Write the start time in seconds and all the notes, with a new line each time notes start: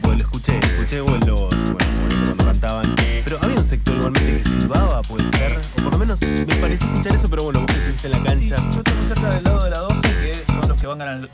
0.04 F1, kick, closed hi-hat, shaker
0.19 shaker
0.34 open hi-hat, shaker
0.48 F1, shaker
0.63 F2, kick, snare, clap, closed hi-hat, shaker
0.78 shaker
0.92 open hi-hat, shaker
1.07 F1, shaker
1.22 kick, closed hi-hat, shaker
1.36 shaker
1.51 A1, open hi-hat, shaker
1.66 shaker
1.80 A1, kick, snare, clap, closed hi-hat, shaker
1.95 shaker
2.10 B1, open hi-hat, shaker
2.25 shaker
2.39 A#1, kick, closed hi-hat, shaker
2.54 shaker
2.69 open hi-hat, shaker
2.83 A#1, shaker
2.98 A#2, kick, snare, clap, closed hi-hat, shaker
3.13 shaker
3.28 open hi-hat, shaker
3.42 A#1, shaker
3.57 kick, closed hi-hat, shaker
3.72 shaker
3.86 A#1, open hi-hat, shaker
4.01 shaker
4.16 D2, kick, snare, clap, closed hi-hat, shaker
4.30 shaker
4.45 B1, open hi-hat, shaker
4.60 shaker
4.75 A#1, kick, closed hi-hat, shaker
4.89 shaker
5.04 open hi-hat, shaker
5.19 A#1, shaker
5.33 A#2, kick, snare, clap, closed hi-hat, shaker
5.48 shaker
5.63 open hi-hat, shaker
5.78 A#1, shaker
5.92 kick, closed hi-hat, shaker
6.07 shaker
6.22 D2, open hi-hat, shaker
6.36 shaker
6.51 D2, kick, snare, clap, closed hi-hat, shaker
6.66 shaker
6.81 F#1, open hi-hat, shaker
6.95 shaker
7.10 F1, kick, closed hi-hat, shaker
7.25 shaker
7.40 open hi-hat, shaker
7.54 F1, shaker
7.69 F2, kick, snare, clap, closed hi-hat, shaker
7.84 shaker
7.98 open hi-hat, shaker
8.13 F1, shaker
8.28 kick, closed hi-hat, shaker
8.42 shaker
8.57 F1, open hi-hat, shaker
8.72 shaker
8.87 A1, kick, snare, clap, closed hi-hat, shaker
9.01 shaker
9.16 F#1, open hi-hat, shaker
9.31 shaker
9.46 F1, kick, closed hi-hat, shaker
9.60 shaker
9.75 open hi-hat, shaker
9.89 F1, shaker
10.04 F2, kick, snare, clap, closed hi-hat, shaker
10.19 shaker
10.34 open hi-hat, shaker
10.48 F1, shaker
10.63 kick, closed hi-hat, shaker
10.78 shaker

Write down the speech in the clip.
Porque lo escuché, escuché los, bueno, obviamente cuando cantaban, pero había un sector igualmente que silbaba, puede ser, o por lo menos me pareció escuchar eso, pero bueno, vos que estuviste en la cancha. Yo estoy muy cerca del lado de la 12, que son los que van al,